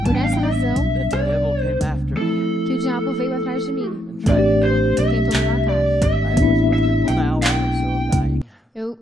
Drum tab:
HH |x-xx-x|------|x-xx-x|x-xx-x|
CP |------|------|---x--|---x--|
SD |---r--|------|------|------|
BD |o-o--o|------|o----o|o----o|